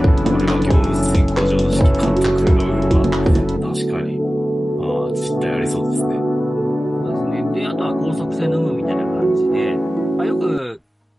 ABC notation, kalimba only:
X:1
M:4/4
L:1/16
Q:"Swing 16ths" 1/4=136
K:F#m
V:1 name="Kalimba"
z12 B2 z2 | z3 F F z4 z E3 z3 | z12 B2 A2 | z8 z3 A3 z2 |
z12 B2 z2 | z3 F F z4 z E2 z4 |]